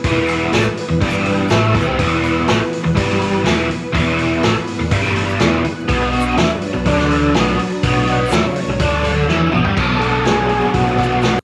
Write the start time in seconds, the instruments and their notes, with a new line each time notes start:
Already playing: string machine E3 B3 B4
0.04 picked electric bass E1, overdriven electric guitar E2 E3, kick, open hi-hat
0.28 open hi-hat
0.52 picked electric bass A1, overdriven electric guitar A2 A3, snare, open hi-hat
0.65 muted overdriven electric guitar stroke, muted picked electric bass stroke
0.77 open hi-hat
0.89 picked electric bass E1, overdriven electric guitar E2
1.00 picked electric bass G1, overdriven electric guitar G2 G3, kick, open hi-hat
1.25 open hi-hat
1.50 picked electric bass A1, overdriven electric guitar A2 A3, snare, open hi-hat
1.74 picked electric bass E1, overdriven electric guitar E2 E3, kick, open hi-hat
1.86 picked electric bass C2, overdriven electric guitar C3 C4
1.99 picked electric bass E1, overdriven electric guitar E2 E3, kick, open hi-hat
2.23 open hi-hat
2.48 picked electric bass A1, overdriven electric guitar A2 A3, snare, open hi-hat
2.60 muted overdriven electric guitar stroke, muted picked electric bass stroke
2.73 open hi-hat
2.84 picked electric bass E1, overdriven electric guitar E2
2.95 picked electric bass G1, overdriven electric guitar G2 G3, kick, open hi-hat
3.10 snare
3.22 open hi-hat
3.44 picked electric bass E1, overdriven electric guitar E2 E3, snare, open hi-hat
3.69 muted overdriven electric guitar stroke, muted picked electric bass stroke, open hi-hat
3.93 picked electric bass E1, overdriven electric guitar E2 E3, kick, open hi-hat
4.18 open hi-hat
4.43 picked electric bass A1, overdriven electric guitar A2 A3, snare, open hi-hat
4.56 muted overdriven electric guitar stroke, muted picked electric bass stroke
4.67 open hi-hat
4.79 picked electric bass E1, overdriven electric guitar E2
4.91 picked electric bass G1, overdriven electric guitar G2 G3, kick, open hi-hat
5.04 snare
5.16 open hi-hat
5.40 picked electric bass E1, overdriven electric guitar E2 E3, snare, open hi-hat
5.64 muted picked electric bass stroke, muted overdriven electric guitar stroke, open hi-hat
5.88 picked electric bass B1, overdriven electric guitar B2 B3, string machine F#3 D4, kick, open hi-hat
6.13 open hi-hat
6.37 picked electric bass E2, overdriven electric guitar E3 E4, snare, open hi-hat
6.50 muted overdriven electric guitar stroke, muted picked electric bass stroke
6.62 open hi-hat
6.73 picked electric bass B1, overdriven electric guitar B2
6.86 picked electric bass D2, overdriven electric guitar D3 D4, kick, open hi-hat
6.99 snare
7.11 open hi-hat
7.34 picked electric bass B1, overdriven electric guitar B2 B3, snare, open hi-hat
7.59 muted picked electric bass stroke, muted overdriven electric guitar stroke, open hi-hat
7.83 picked electric bass B1, overdriven electric guitar B2 B3, string machine C#5, kick, open hi-hat
8.07 open hi-hat
8.31 picked electric bass E2, overdriven electric guitar E3 E4, snare, open hi-hat
8.43 muted picked electric bass stroke, muted overdriven electric guitar stroke
8.56 open hi-hat
8.66 picked electric bass B1, overdriven electric guitar B2
8.80 picked electric bass D2, overdriven electric guitar D3 D4, kick, open hi-hat
9.04 open hi-hat
9.27 picked electric bass E2, overdriven electric guitar E3 E4, snare
9.40 high tom
9.52 picked electric bass B1, overdriven electric guitar B2 B3, mid tom
9.64 picked electric bass G2, overdriven electric guitar G3 G4, floor tom
9.76 picked electric bass B1, overdriven electric guitar B2 F#3 B3 D4, kick, crash
9.99 overdriven electric guitar B3 D4, transistor combo organ A4, open hi-hat
10.04 overdriven electric guitar F#3
10.25 overdriven electric guitar B2 F#3 B3 D4, transistor combo organ G#4, snare, open hi-hat
10.49 open hi-hat
10.73 picked electric bass B1, transistor combo organ F#4, kick, open hi-hat
10.98 picked electric bass B1, overdriven electric guitar F#3 B3 D4, kick, open hi-hat
11.22 overdriven electric guitar B2 F#3 B3 D4, snare, open hi-hat